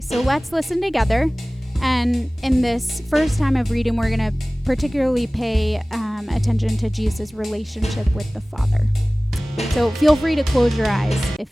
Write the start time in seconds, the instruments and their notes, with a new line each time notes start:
0.10 muted upright bass stroke, snare
0.23 upright bass E1, kick, open hi-hat
0.62 closed hi-hat
1.00 upright bass B1, kick, open hi-hat
1.38 closed hi-hat
1.62 open hi-hat
1.75 upright bass D#2, kick, open hi-hat
2.13 closed hi-hat
2.38 upright bass C#2, open hi-hat
2.51 upright bass A#1, kick, open hi-hat
2.89 closed hi-hat
3.14 snare, open hi-hat
3.27 upright bass G#1, kick, open hi-hat
3.64 upright bass G1, closed hi-hat
4.02 upright bass F1, kick, open hi-hat
4.40 closed hi-hat
4.65 open hi-hat
4.78 upright bass A#1, kick, open hi-hat
5.16 upright bass C#2, closed hi-hat
5.41 open hi-hat
5.54 upright bass D#2, kick, open hi-hat
5.92 closed hi-hat
6.17 open hi-hat
6.30 upright bass G#1, kick, open hi-hat
6.68 closed hi-hat
6.93 open hi-hat
7.06 upright bass D#2, kick, open hi-hat
7.44 closed hi-hat
7.68 open hi-hat
7.82 upright bass G#1, kick, snare, open hi-hat
8.07 kick
8.20 closed hi-hat
8.58 upright bass G#1, kick, open hi-hat
8.95 closed hi-hat
9.33 upright bass C#2, kick, ride
9.58 snare
9.70 upright bass F2, kick, hi-hat pedal, ride
9.95 ride
10.08 upright bass D#2, kick, ride
10.47 upright bass C#2, kick, hi-hat pedal, ride
10.71 ride
10.85 upright bass C2, kick, ride
11.10 snare
11.22 upright bass A#1, kick, hi-hat pedal, ride